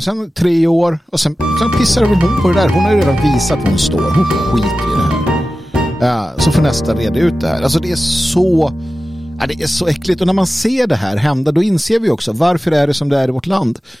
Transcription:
1.39 D#2 D#3 D#4 D#5 D6, high bongo, high conga
1.57 high bongo, high conga, high timbale
1.73 G3 G4 A#4, high bongo, high conga, high timbale
1.88 C2 G3 G4 A#4, high bongo
2.05 A#5, high bongo, high conga, high timbale
2.21 G3 G4 A#4 D6, high bongo, high conga, high timbale
2.37 F2 C6, high bongo, low bongo, high conga, low timbale
2.53 D#3 D#4 D#5 A#5, high conga, high timbale
2.69 G#5, high bongo, high conga, high timbale
2.85 G#3 G#4 C5 G5, high bongo, high conga
3.01 G5, high bongo, high conga, high timbale
3.17 A#1 F3 F4 G#4 G#5, high bongo, high conga, high timbale
3.34 G5, high bongo, high conga
3.50 D2 F3 F4 G#4, high bongo, high conga, high timbale
3.65 D#2, high bongo, low bongo, high conga, high timbale
3.82 D#3 D#4 D#5, high conga
3.98 D#3 D#4 D#5 D6, high bongo, high conga
4.14 high bongo, high conga, high timbale
4.30 G3 G4 A#4, high bongo, high conga, high timbale
4.46 A#1 G3 G4 A#4, high bongo
4.63 A#5, high bongo, high conga, high timbale
4.78 G3 G4 A#4 D6, high bongo, high conga, high timbale
4.94 D#2, high bongo, low bongo, high conga, low timbale
5.10 D#3 D#4 D#5 C6, high conga, high timbale
5.26 D#2 D#4 G4 A#4 A#5, high bongo, low conga, high timbale
5.74 D#2 D#4 G4 A#4 A#5, high bongo, low conga, high timbale
6.38 D#2 D#4 G4 A#4 A#5, high bongo, low conga, high timbale
6.54 D#2 D#3 A#3 D4 D#4 F4 G4, low bongo, low conga, low timbale

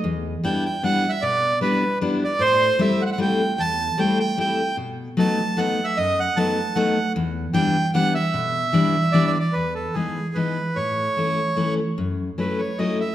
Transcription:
0.04 E2
0.44 G3 B3 D4 E4 G5
0.66 G5
0.83 G3 B3 D4 E4 F#5
1.09 E5
1.22 B2 D5
1.61 G3 B3 D4 E4 B4
2.01 G3 B3 D4 E4
2.24 D5
2.39 A2 C5
2.79 G3 A3 C4 E4 E5
3.02 F#5
3.12 F#5
3.18 G3 A3 C4 E4 G5
3.58 E2 A5
3.98 G3 A3 C4 E4 G5
4.20 G5
4.38 G3 A3 C4 E4 G5
4.77 B2
5.17 F#3 A3 B3 D#4 A5
5.57 F#3 A3 B3 D#4 F#5
5.84 E5
5.97 F#2 D#5
6.20 F#5
6.37 F#3 A3 B3 D#4 A5
6.75 F#3 A3 B3 D#4 F#5
7.16 E2
7.53 E3 G3 B3 D4 G5
7.94 E3 G3 B3 D4 F#5
8.15 E5
8.34 B2
8.73 E3 G3 B3 D4
9.12 E3 G3 B3 D4 D5
9.27 D5
9.40 D5
9.53 E2 B4
9.75 A4
9.94 E3 G#3 B3 D#4 G#4
10.35 E3 G#3 B3 D#4 B4
10.76 A2 C#5
11.17 E3 A3 C#4 E4
11.56 E3 A3 C#4 E4
11.98 F#2
12.38 F#3 A3 C#4 E4 B4
12.59 C#5
12.79 F#3 A3 C#4 E4 D#5
13.00 E5

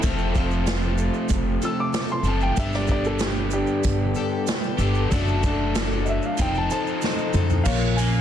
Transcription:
Already playing: E4 A4
0.01 F1 F2 C3 F3 A3 C4 F4 A4, kick, closed hi-hat, shaker
0.05 C4 A4
0.18 shaker
0.35 F4 A4, kick, shaker
0.39 C4
0.51 shaker
0.67 A3 C4 F4 A4, snare, closed hi-hat, shaker
0.82 shaker
0.98 shaker
1.14 shaker
1.29 F1, kick, closed hi-hat, shaker
1.62 C4 F4 A4 E6, shaker
1.80 D6
1.93 A3 C4 F4 A4, snare, closed hi-hat, shaker
2.08 C6, shaker
2.23 F#1 F4 A4, shaker
2.27 F2 C3 F3 A3 C4 A5
2.41 G5, shaker
2.56 G1 G2 D3 G3 B3 D4 G4 A4 E5, kick, closed hi-hat, shaker
2.72 D5, snare, shaker
2.87 D4 G4 A4, kick, shaker
2.92 D5
3.04 A4, shaker
3.19 B3 D4 G4 A4, snare, closed hi-hat, shaker
3.35 shaker
3.51 D4 G4, shaker
3.67 shaker
3.84 G1, kick, closed hi-hat, shaker
4.15 G4 A4, shaker
4.19 D4
4.47 B3 D4 G4 A4, snare, closed hi-hat, shaker
4.63 shaker
4.78 G1 G2 D3 G3 B3 G4 A4, shaker
4.83 D4
4.95 shaker
5.11 F#1 F#3 A3 D4 F#4 A4, kick, closed hi-hat, shaker
5.28 shaker
5.43 D4 F#4 A4, kick, shaker
5.75 A3 D4 F#4 A4, snare, closed hi-hat, shaker
5.91 shaker
6.04 D#5, shaker
6.09 E5
6.22 F5, shaker
6.38 F1 F3 C4 D#4 F4 A4 C5 G5, kick, closed hi-hat, shaker
6.55 A5, shaker
6.70 D#4 A4 C5 A5, shaker
6.87 shaker
7.02 C4 D#4 A4 C5, snare, shaker
7.18 shaker
7.33 F2 D#4 A4 C5, mid tom, shaker
7.50 floor tom, shaker
7.64 A#1 A#2 F3 A#3 C#4 F4 C#5 F5, kick, crash, shaker
7.96 A#3 C#4 F4 C#5 G#5, open hi-hat, shaker

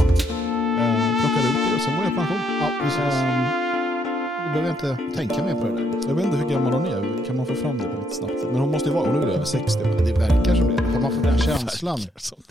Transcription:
0.00 A1 C4 D4 F4 A4
0.09 floor tom
0.16 snare, shaker
0.29 A#3 D4 F4 A4
0.78 A#3 D4 F4 A4
1.23 A#3 D4 F4 A4
1.54 A#3 D4 F4 A4
2.03 A#3 D4 F4 A4
2.11 A4
2.18 G4
2.48 A#3 D4 F4 A4
2.79 C4 D4 F4 A4
3.28 C4 D4 F4 A4
3.73 C4 D4 F4 A4
4.04 C4 D4 F4 A4
4.53 C4 D4 F4 A4
4.98 C4 D4 F4 A4
5.29 A#3 D4 F4 A4 D5
5.61 A#4
5.78 A#3 D4 F4 A4
5.93 A4
6.23 A#3 D4 F4 A4
6.41 A#4
6.54 A#3 D4 F4 A4
6.72 C5
6.86 A#4
7.03 A#3 D4 F4 A4
7.18 A4
7.48 A#3 D4 F4 A4 A#4
7.79 C4 D4 F4 A4
8.11 A4
8.28 C4 D4 F4 A4 C5
8.43 A4
8.73 C4 D4 F4 A4
8.91 C5
9.04 C4 D4 F4 A4, high tom
9.22 D5, high tom
9.36 mid tom
9.53 C4 D4 F4 A4, mid tom
9.67 C5, mid tom
9.84 C4 D4 F4 A4, mid tom
9.98 A4, floor tom
10.16 floor tom
10.29 A#1 A#3 D4 F4 A4 D5, kick, low conga
10.47 high conga
10.62 A#4
10.78 A#3 D4 F4 A4, kick, cross-stick, high conga
10.93 A4
11.23 C2 A#3 D4 F4 A4, high conga, low conga
11.41 A#4, cross-stick

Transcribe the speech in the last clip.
Sånt. Eh, plockar ut det och sen går jag i pension. Ja, precis. Ehm, Och då behöver jag inte tänka mer på det där. Liksom. jag vet inte hur gammal hon är. Kan man få fram det på något snabbt sätt? Men hon måste ju vara, hon är väl över 60 va? Ja, Det verkar som det. För man får den känslan.